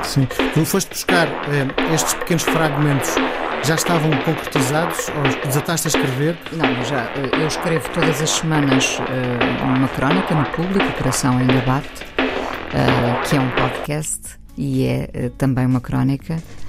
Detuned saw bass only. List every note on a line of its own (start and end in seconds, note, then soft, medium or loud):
1.26 1.42 E1 medium
1.43 1.59 E1 loud
1.78 2.11 E2 loud
2.30 2.46 B1 loud
2.47 2.81 G1 loud
2.82 3.42 E2 loud
3.42 3.67 D#2 loud
3.69 4.19 E1 loud
4.21 4.37 E1 loud
4.56 4.89 E2 loud
5.08 5.24 B1 loud
5.25 5.58 G1 loud
6.81 6.97 E1 loud
6.98 7.14 E1 loud
7.33 7.66 E2 loud
7.85 8.01 B1 loud
8.02 8.36 G1 loud
8.54 9.05 E1 loud
9.24 9.57 E1 loud
9.58 9.74 B1 loud
9.76 9.92 E1 loud
10.10 10.44 E2 loud
10.62 10.78 B1 loud
10.80 11.13 G1 loud
12.36 12.52 E1 medium
12.53 12.69 E1 loud
12.88 13.21 E2 loud
13.40 13.56 B1 loud
13.57 13.86 G1 loud